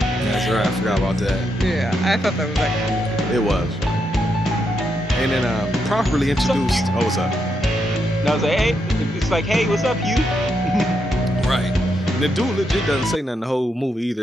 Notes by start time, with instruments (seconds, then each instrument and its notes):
0.00 picked electric bass B1, overdriven electric guitar B2 F#3 B3, electric slide guitar F#5, kick, ride
0.20 electric slide guitar C#5
0.33 overdriven electric guitar B2 F#3, electric slide guitar F#5, ride
0.51 electric slide guitar C#5
0.64 overdriven electric guitar B2 F#3, electric slide guitar B4, snare, ride
0.96 picked electric bass B1, overdriven electric guitar B2 F#3, kick, ride
1.28 picked electric bass B1, overdriven electric guitar B2 F#3, kick, ride
1.61 picked electric bass F#2, overdriven electric guitar B2 F#3, kick, snare, ride
1.92 overdriven electric guitar B2 F#3, snare, ride
2.24 overdriven electric guitar B2 F#3, snare, ride
2.56 picked electric bass A1, overdriven electric guitar A2 E3 A3, electric slide guitar F#5, kick, ride
2.74 electric slide guitar C#5
2.88 overdriven electric guitar A2 E3, electric slide guitar F#5, ride
3.06 electric slide guitar C#5
3.19 overdriven electric guitar A2 E3, snare, ride
3.23 electric slide guitar A4
3.50 picked electric bass C#2, overdriven electric guitar A2 E3, kick, ride
3.82 overdriven electric guitar A2 E3, picked electric bass A2, kick, ride
3.87 electric slide guitar A5
4.13 picked electric bass A1, overdriven electric guitar A2 E3, electric slide guitar G#5, kick, snare, ride
4.35 electric slide guitar A5
4.45 overdriven electric guitar A2 E3, snare, ride
4.51 electric slide guitar G#5
4.67 electric slide guitar F#5
4.78 overdriven electric guitar A2 E3, electric slide guitar D#5, ride
5.10 picked electric bass B1, overdriven electric guitar B2 F#3 B3, electric slide guitar D#5, kick, ride
5.42 overdriven electric guitar B2 F#3, ride
5.74 overdriven electric guitar B2 F#3, snare, ride
6.05 picked electric bass B1, overdriven electric guitar B2 F#3, kick, ride
6.37 picked electric bass B1, overdriven electric guitar B2 F#3, electric slide guitar A5, kick, ride
6.69 picked electric bass F#2, overdriven electric guitar B2 F#3, electric slide guitar G#5, kick, snare, ride
6.87 electric slide guitar A5
7.00 overdriven electric guitar B2 F#3, electric slide guitar G#5, snare, ride
7.18 electric slide guitar F#5
7.32 overdriven electric guitar B2 F#3, electric slide guitar D#5, snare, ride
7.63 picked electric bass A1, overdriven electric guitar A2 E3 A3, electric slide guitar C#5, kick, ride
7.96 overdriven electric guitar A2 E3, ride
8.27 overdriven electric guitar A2 E3, snare, ride
8.58 picked electric bass C#2, overdriven electric guitar A2 E3, kick, ride
8.90 picked electric bass A2, overdriven electric guitar A2 E3, kick, ride
9.21 picked electric bass A1, overdriven electric guitar A2 E3, kick, snare, ride
9.53 overdriven electric guitar A2 E3, electric slide guitar B4, snare, ride
9.70 electric slide guitar E5
9.84 overdriven electric guitar A2 E3, snare, ride
10.02 electric slide guitar F#5
10.16 picked electric bass B1, overdriven electric guitar B2 F#3 B3, kick, ride
10.31 electric slide guitar D5
10.48 overdriven electric guitar B2 F#3, electric slide guitar F#5, ride
10.80 overdriven electric guitar B2 F#3, electric slide guitar D#5, snare, ride
11.12 picked electric bass B1, overdriven electric guitar B2 F#3, kick, ride
11.43 picked electric bass B1, overdriven electric guitar B2 F#3, kick, ride
11.75 picked electric bass F#2, overdriven electric guitar B2 F#3, kick, snare, ride
12.07 overdriven electric guitar B2 F#3, snare, ride
12.38 overdriven electric guitar B2 F#3, snare, ride
12.70 picked electric bass A1, overdriven electric guitar A2 E3 A3, kick, ride
13.02 overdriven electric guitar A2 E3, electric slide guitar B5, ride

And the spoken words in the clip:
That's right. I forgot about that. yeah, I thought that was actually really funny. It was funny. And then um properly introduced. Oh, what's up? And I was like, hey, it's like, hey, what's up, you? Right. And the dude legit doesn't say nothing the whole movie either.